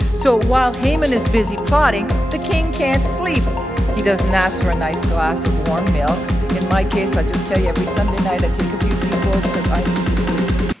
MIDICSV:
0, 0, Header, 1, 6, 480
1, 0, Start_track
1, 0, Key_signature, -4, "minor"
1, 0, Tempo, 419580
1, 486, Time_signature, 4, 2, 24, 8
1, 12269, End_track
2, 0, Start_track
2, 0, Title_t, "Ambient pad"
2, 0, Program_c, 0, 92
2, 0, Note_on_c, 0, 60, 88
2, 0, Note_on_c, 0, 68, 90
2, 0, Note_on_c, 0, 77, 98
2, 306, Note_on_c, 0, 84, 87
2, 7047, Note_on_c, 0, 82, 86
2, 7191, Note_off_c, 0, 84, 0
2, 12269, Note_off_c, 0, 60, 0
2, 12269, Note_off_c, 0, 68, 0
2, 12269, Note_off_c, 0, 77, 0
2, 12269, Note_off_c, 0, 82, 0
2, 12269, End_track
3, 0, Start_track
3, 0, Title_t, "Felt piano"
3, 0, Program_c, 1, 0
3, 126, Note_on_c, 1, 68, 84
3, 279, Note_off_c, 1, 68, 0
3, 365, Note_on_c, 1, 67, 85
3, 519, Note_off_c, 1, 67, 0
3, 606, Note_on_c, 1, 68, 88
3, 836, Note_off_c, 1, 68, 0
3, 966, Note_on_c, 1, 70, 91
3, 1196, Note_off_c, 1, 70, 0
3, 1327, Note_on_c, 1, 72, 94
3, 1633, Note_off_c, 1, 72, 0
3, 1807, Note_on_c, 1, 68, 93
3, 2037, Note_off_c, 1, 68, 0
3, 2168, Note_on_c, 1, 65, 88
3, 2321, Note_off_c, 1, 65, 0
3, 2406, Note_on_c, 1, 72, 96
3, 2636, Note_off_c, 1, 72, 0
3, 2766, Note_on_c, 1, 75, 91
3, 2996, Note_off_c, 1, 75, 0
3, 3126, Note_on_c, 1, 75, 95
3, 3356, Note_off_c, 1, 75, 0
3, 3486, Note_on_c, 1, 72, 94
3, 3792, Note_off_c, 1, 72, 0
3, 3966, Note_on_c, 1, 72, 87
3, 4119, Note_off_c, 1, 72, 0
3, 4205, Note_on_c, 1, 70, 88
3, 4359, Note_off_c, 1, 70, 0
3, 4445, Note_on_c, 1, 72, 90
3, 4676, Note_off_c, 1, 72, 0
3, 4805, Note_on_c, 1, 72, 90
3, 5035, Note_off_c, 1, 72, 0
3, 5165, Note_on_c, 1, 70, 90
3, 5472, Note_off_c, 1, 70, 0
3, 5645, Note_on_c, 1, 68, 94
3, 5876, Note_off_c, 1, 68, 0
3, 6005, Note_on_c, 1, 67, 85
3, 6159, Note_off_c, 1, 67, 0
3, 6244, Note_on_c, 1, 68, 95
3, 6475, Note_off_c, 1, 68, 0
3, 6605, Note_on_c, 1, 72, 93
3, 6836, Note_off_c, 1, 72, 0
3, 6965, Note_on_c, 1, 72, 93
3, 7195, Note_off_c, 1, 72, 0
3, 7326, Note_on_c, 1, 68, 92
3, 7632, Note_off_c, 1, 68, 0
3, 7805, Note_on_c, 1, 68, 85
3, 7959, Note_off_c, 1, 68, 0
3, 8046, Note_on_c, 1, 67, 87
3, 8199, Note_off_c, 1, 67, 0
3, 8285, Note_on_c, 1, 68, 90
3, 8515, Note_off_c, 1, 68, 0
3, 8643, Note_on_c, 1, 70, 92
3, 8875, Note_off_c, 1, 70, 0
3, 9004, Note_on_c, 1, 72, 94
3, 9311, Note_off_c, 1, 72, 0
3, 9485, Note_on_c, 1, 68, 98
3, 9715, Note_off_c, 1, 68, 0
3, 9845, Note_on_c, 1, 65, 88
3, 9999, Note_off_c, 1, 65, 0
3, 10083, Note_on_c, 1, 68, 100
3, 10315, Note_off_c, 1, 68, 0
3, 10444, Note_on_c, 1, 72, 96
3, 10675, Note_off_c, 1, 72, 0
3, 10804, Note_on_c, 1, 72, 99
3, 11035, Note_off_c, 1, 72, 0
3, 11164, Note_on_c, 1, 68, 91
3, 11472, Note_off_c, 1, 68, 0
3, 11644, Note_on_c, 1, 68, 87
3, 11798, Note_off_c, 1, 68, 0
3, 11884, Note_on_c, 1, 67, 88
3, 12038, Note_off_c, 1, 67, 0
3, 12125, Note_on_c, 1, 68, 89
3, 12269, Note_off_c, 1, 68, 0
3, 12269, End_track
4, 0, Start_track
4, 0, Title_t, "Supersaw synth"
4, 0, Program_c, 2, 81
4, 0, Note_on_c, 2, 41, 85
4, 0, Note_on_c, 2, 53, 79
4, 0, Note_on_c, 2, 60, 75
4, 0, Note_on_c, 2, 68, 93
4, 2393, Note_off_c, 2, 68, 0
4, 2405, Note_on_c, 2, 65, 99
4, 6231, Note_off_c, 2, 65, 0
4, 6246, Note_on_c, 2, 68, 96
4, 10072, Note_off_c, 2, 68, 0
4, 10088, Note_on_c, 2, 72, 95
4, 12269, Note_off_c, 2, 41, 0
4, 12269, Note_off_c, 2, 53, 0
4, 12269, Note_off_c, 2, 60, 0
4, 12269, Note_off_c, 2, 72, 0
4, 12269, End_track
5, 0, Start_track
5, 0, Title_t, "Riser"
5, 0, Program_c, 3, 103
5, 6245, Note_on_c, 3, 60, 81
5, 12269, Note_off_c, 3, 60, 0
5, 12269, End_track
6, 0, Start_track
6, 0, Title_t, "Drums"
6, 6, Note_on_c, 9, 38, 49
6, 6, Note_on_c, 9, 42, 77
6, 7, Note_on_c, 9, 36, 101
6, 121, Note_off_c, 9, 36, 0
6, 121, Note_off_c, 9, 38, 0
6, 121, Note_off_c, 9, 42, 0
6, 246, Note_on_c, 9, 77, 57
6, 360, Note_off_c, 9, 77, 0
6, 486, Note_on_c, 9, 38, 51
6, 486, Note_on_c, 9, 42, 83
6, 487, Note_on_c, 9, 36, 96
6, 600, Note_off_c, 9, 38, 0
6, 600, Note_off_c, 9, 42, 0
6, 601, Note_off_c, 9, 36, 0
6, 726, Note_on_c, 9, 42, 54
6, 841, Note_off_c, 9, 42, 0
6, 846, Note_on_c, 9, 42, 54
6, 961, Note_off_c, 9, 42, 0
6, 966, Note_on_c, 9, 38, 54
6, 966, Note_on_c, 9, 42, 78
6, 967, Note_on_c, 9, 36, 95
6, 1080, Note_off_c, 9, 38, 0
6, 1080, Note_off_c, 9, 42, 0
6, 1081, Note_off_c, 9, 36, 0
6, 1086, Note_on_c, 9, 77, 56
6, 1201, Note_off_c, 9, 77, 0
6, 1206, Note_on_c, 9, 46, 89
6, 1320, Note_off_c, 9, 46, 0
6, 1445, Note_on_c, 9, 38, 55
6, 1445, Note_on_c, 9, 42, 83
6, 1447, Note_on_c, 9, 36, 99
6, 1560, Note_off_c, 9, 38, 0
6, 1560, Note_off_c, 9, 42, 0
6, 1561, Note_off_c, 9, 36, 0
6, 1566, Note_on_c, 9, 77, 73
6, 1680, Note_off_c, 9, 77, 0
6, 1686, Note_on_c, 9, 77, 49
6, 1800, Note_off_c, 9, 77, 0
6, 1806, Note_on_c, 9, 42, 52
6, 1806, Note_on_c, 9, 77, 58
6, 1921, Note_off_c, 9, 42, 0
6, 1921, Note_off_c, 9, 77, 0
6, 1926, Note_on_c, 9, 38, 56
6, 1926, Note_on_c, 9, 42, 78
6, 1927, Note_on_c, 9, 36, 95
6, 2040, Note_off_c, 9, 38, 0
6, 2040, Note_off_c, 9, 42, 0
6, 2041, Note_off_c, 9, 36, 0
6, 2406, Note_on_c, 9, 36, 100
6, 2407, Note_on_c, 9, 38, 60
6, 2407, Note_on_c, 9, 42, 78
6, 2521, Note_off_c, 9, 36, 0
6, 2521, Note_off_c, 9, 38, 0
6, 2521, Note_off_c, 9, 42, 0
6, 2647, Note_on_c, 9, 42, 53
6, 2761, Note_off_c, 9, 42, 0
6, 2767, Note_on_c, 9, 42, 53
6, 2882, Note_off_c, 9, 42, 0
6, 2886, Note_on_c, 9, 36, 98
6, 2886, Note_on_c, 9, 38, 57
6, 2886, Note_on_c, 9, 42, 82
6, 3000, Note_off_c, 9, 38, 0
6, 3000, Note_off_c, 9, 42, 0
6, 3001, Note_off_c, 9, 36, 0
6, 3125, Note_on_c, 9, 46, 87
6, 3240, Note_off_c, 9, 46, 0
6, 3366, Note_on_c, 9, 36, 100
6, 3366, Note_on_c, 9, 38, 65
6, 3366, Note_on_c, 9, 42, 80
6, 3480, Note_off_c, 9, 36, 0
6, 3480, Note_off_c, 9, 38, 0
6, 3480, Note_off_c, 9, 42, 0
6, 3727, Note_on_c, 9, 42, 54
6, 3841, Note_off_c, 9, 42, 0
6, 3845, Note_on_c, 9, 38, 58
6, 3845, Note_on_c, 9, 42, 76
6, 3846, Note_on_c, 9, 36, 95
6, 3960, Note_off_c, 9, 36, 0
6, 3960, Note_off_c, 9, 38, 0
6, 3960, Note_off_c, 9, 42, 0
6, 4086, Note_on_c, 9, 77, 63
6, 4201, Note_off_c, 9, 77, 0
6, 4326, Note_on_c, 9, 36, 98
6, 4326, Note_on_c, 9, 38, 64
6, 4326, Note_on_c, 9, 42, 77
6, 4440, Note_off_c, 9, 36, 0
6, 4440, Note_off_c, 9, 38, 0
6, 4440, Note_off_c, 9, 42, 0
6, 4566, Note_on_c, 9, 42, 50
6, 4680, Note_off_c, 9, 42, 0
6, 4686, Note_on_c, 9, 42, 50
6, 4800, Note_off_c, 9, 42, 0
6, 4805, Note_on_c, 9, 38, 65
6, 4805, Note_on_c, 9, 42, 75
6, 4806, Note_on_c, 9, 36, 98
6, 4920, Note_off_c, 9, 36, 0
6, 4920, Note_off_c, 9, 38, 0
6, 4920, Note_off_c, 9, 42, 0
6, 4926, Note_on_c, 9, 77, 60
6, 5040, Note_off_c, 9, 77, 0
6, 5044, Note_on_c, 9, 46, 85
6, 5159, Note_off_c, 9, 46, 0
6, 5285, Note_on_c, 9, 38, 73
6, 5285, Note_on_c, 9, 42, 80
6, 5286, Note_on_c, 9, 36, 97
6, 5400, Note_off_c, 9, 36, 0
6, 5400, Note_off_c, 9, 38, 0
6, 5400, Note_off_c, 9, 42, 0
6, 5406, Note_on_c, 9, 77, 77
6, 5520, Note_off_c, 9, 77, 0
6, 5526, Note_on_c, 9, 77, 52
6, 5641, Note_off_c, 9, 77, 0
6, 5646, Note_on_c, 9, 42, 51
6, 5646, Note_on_c, 9, 77, 63
6, 5761, Note_off_c, 9, 42, 0
6, 5761, Note_off_c, 9, 77, 0
6, 5766, Note_on_c, 9, 36, 97
6, 5766, Note_on_c, 9, 38, 67
6, 5766, Note_on_c, 9, 42, 77
6, 5880, Note_off_c, 9, 36, 0
6, 5881, Note_off_c, 9, 38, 0
6, 5881, Note_off_c, 9, 42, 0
6, 6246, Note_on_c, 9, 36, 98
6, 6246, Note_on_c, 9, 38, 73
6, 6246, Note_on_c, 9, 42, 75
6, 6360, Note_off_c, 9, 36, 0
6, 6361, Note_off_c, 9, 38, 0
6, 6361, Note_off_c, 9, 42, 0
6, 6486, Note_on_c, 9, 38, 72
6, 6486, Note_on_c, 9, 42, 51
6, 6600, Note_off_c, 9, 38, 0
6, 6600, Note_off_c, 9, 42, 0
6, 6606, Note_on_c, 9, 42, 52
6, 6721, Note_off_c, 9, 42, 0
6, 6725, Note_on_c, 9, 38, 74
6, 6725, Note_on_c, 9, 42, 71
6, 6726, Note_on_c, 9, 36, 96
6, 6840, Note_off_c, 9, 36, 0
6, 6840, Note_off_c, 9, 38, 0
6, 6840, Note_off_c, 9, 42, 0
6, 6966, Note_on_c, 9, 38, 77
6, 6966, Note_on_c, 9, 46, 87
6, 7080, Note_off_c, 9, 38, 0
6, 7080, Note_off_c, 9, 46, 0
6, 7206, Note_on_c, 9, 36, 97
6, 7206, Note_on_c, 9, 38, 82
6, 7206, Note_on_c, 9, 42, 74
6, 7320, Note_off_c, 9, 36, 0
6, 7320, Note_off_c, 9, 38, 0
6, 7320, Note_off_c, 9, 42, 0
6, 7446, Note_on_c, 9, 38, 76
6, 7560, Note_off_c, 9, 38, 0
6, 7567, Note_on_c, 9, 42, 47
6, 7682, Note_off_c, 9, 42, 0
6, 7686, Note_on_c, 9, 36, 99
6, 7687, Note_on_c, 9, 38, 75
6, 7687, Note_on_c, 9, 42, 73
6, 7800, Note_off_c, 9, 36, 0
6, 7801, Note_off_c, 9, 38, 0
6, 7801, Note_off_c, 9, 42, 0
6, 7927, Note_on_c, 9, 38, 80
6, 7927, Note_on_c, 9, 77, 65
6, 8042, Note_off_c, 9, 38, 0
6, 8042, Note_off_c, 9, 77, 0
6, 8166, Note_on_c, 9, 36, 101
6, 8167, Note_on_c, 9, 38, 81
6, 8167, Note_on_c, 9, 42, 73
6, 8280, Note_off_c, 9, 36, 0
6, 8281, Note_off_c, 9, 38, 0
6, 8281, Note_off_c, 9, 42, 0
6, 8407, Note_on_c, 9, 38, 83
6, 8407, Note_on_c, 9, 42, 50
6, 8521, Note_off_c, 9, 38, 0
6, 8521, Note_off_c, 9, 42, 0
6, 8528, Note_on_c, 9, 42, 50
6, 8642, Note_off_c, 9, 42, 0
6, 8646, Note_on_c, 9, 36, 101
6, 8647, Note_on_c, 9, 38, 85
6, 8647, Note_on_c, 9, 42, 76
6, 8760, Note_off_c, 9, 36, 0
6, 8762, Note_off_c, 9, 38, 0
6, 8762, Note_off_c, 9, 42, 0
6, 8768, Note_on_c, 9, 77, 62
6, 8882, Note_off_c, 9, 77, 0
6, 8887, Note_on_c, 9, 38, 84
6, 8887, Note_on_c, 9, 46, 88
6, 9001, Note_off_c, 9, 38, 0
6, 9001, Note_off_c, 9, 46, 0
6, 9126, Note_on_c, 9, 36, 102
6, 9127, Note_on_c, 9, 38, 89
6, 9127, Note_on_c, 9, 42, 77
6, 9240, Note_off_c, 9, 36, 0
6, 9241, Note_off_c, 9, 38, 0
6, 9241, Note_off_c, 9, 42, 0
6, 9247, Note_on_c, 9, 77, 81
6, 9361, Note_off_c, 9, 77, 0
6, 9367, Note_on_c, 9, 38, 84
6, 9367, Note_on_c, 9, 77, 56
6, 9481, Note_off_c, 9, 38, 0
6, 9481, Note_off_c, 9, 77, 0
6, 9487, Note_on_c, 9, 42, 50
6, 9487, Note_on_c, 9, 77, 64
6, 9602, Note_off_c, 9, 42, 0
6, 9602, Note_off_c, 9, 77, 0
6, 9606, Note_on_c, 9, 36, 100
6, 9607, Note_on_c, 9, 38, 88
6, 9607, Note_on_c, 9, 42, 71
6, 9720, Note_off_c, 9, 36, 0
6, 9721, Note_off_c, 9, 38, 0
6, 9721, Note_off_c, 9, 42, 0
6, 9847, Note_on_c, 9, 38, 89
6, 9961, Note_off_c, 9, 38, 0
6, 10086, Note_on_c, 9, 36, 105
6, 10087, Note_on_c, 9, 38, 89
6, 10087, Note_on_c, 9, 42, 75
6, 10200, Note_off_c, 9, 36, 0
6, 10201, Note_off_c, 9, 38, 0
6, 10201, Note_off_c, 9, 42, 0
6, 10208, Note_on_c, 9, 38, 83
6, 10322, Note_off_c, 9, 38, 0
6, 10327, Note_on_c, 9, 38, 92
6, 10327, Note_on_c, 9, 42, 52
6, 10442, Note_off_c, 9, 38, 0
6, 10442, Note_off_c, 9, 42, 0
6, 10447, Note_on_c, 9, 38, 83
6, 10447, Note_on_c, 9, 42, 50
6, 10561, Note_off_c, 9, 38, 0
6, 10561, Note_off_c, 9, 42, 0
6, 10566, Note_on_c, 9, 36, 97
6, 10566, Note_on_c, 9, 38, 90
6, 10566, Note_on_c, 9, 42, 76
6, 10680, Note_off_c, 9, 36, 0
6, 10680, Note_off_c, 9, 38, 0
6, 10680, Note_off_c, 9, 42, 0
6, 10687, Note_on_c, 9, 38, 82
6, 10801, Note_off_c, 9, 38, 0
6, 10806, Note_on_c, 9, 38, 93
6, 10806, Note_on_c, 9, 46, 95
6, 10920, Note_off_c, 9, 38, 0
6, 10920, Note_off_c, 9, 46, 0
6, 10926, Note_on_c, 9, 38, 87
6, 11041, Note_off_c, 9, 38, 0
6, 11045, Note_on_c, 9, 36, 103
6, 11047, Note_on_c, 9, 38, 98
6, 11047, Note_on_c, 9, 42, 79
6, 11160, Note_off_c, 9, 36, 0
6, 11161, Note_off_c, 9, 38, 0
6, 11161, Note_off_c, 9, 42, 0
6, 11167, Note_on_c, 9, 38, 87
6, 11281, Note_off_c, 9, 38, 0
6, 11287, Note_on_c, 9, 38, 94
6, 11401, Note_off_c, 9, 38, 0
6, 11407, Note_on_c, 9, 38, 86
6, 11407, Note_on_c, 9, 42, 53
6, 11522, Note_off_c, 9, 38, 0
6, 11522, Note_off_c, 9, 42, 0
6, 11525, Note_on_c, 9, 36, 100
6, 11527, Note_on_c, 9, 38, 100
6, 11527, Note_on_c, 9, 42, 78
6, 11640, Note_off_c, 9, 36, 0
6, 11641, Note_off_c, 9, 38, 0
6, 11641, Note_off_c, 9, 42, 0
6, 11647, Note_on_c, 9, 38, 89
6, 11761, Note_off_c, 9, 38, 0
6, 11767, Note_on_c, 9, 38, 103
6, 11767, Note_on_c, 9, 77, 64
6, 11881, Note_off_c, 9, 38, 0
6, 11881, Note_off_c, 9, 77, 0
6, 11888, Note_on_c, 9, 38, 90
6, 12002, Note_off_c, 9, 38, 0
6, 12006, Note_on_c, 9, 36, 100
6, 12006, Note_on_c, 9, 38, 100
6, 12006, Note_on_c, 9, 42, 82
6, 12120, Note_off_c, 9, 36, 0
6, 12121, Note_off_c, 9, 38, 0
6, 12121, Note_off_c, 9, 42, 0
6, 12127, Note_on_c, 9, 38, 90
6, 12241, Note_off_c, 9, 38, 0
6, 12269, End_track
0, 0, End_of_file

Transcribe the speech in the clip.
So while Haman is busy plotting, the king can't sleep. He doesn't ask for a nice glass of warm milk. In my case, I just tell you every Sunday night I take a few ZzzQuils because I need to sleep.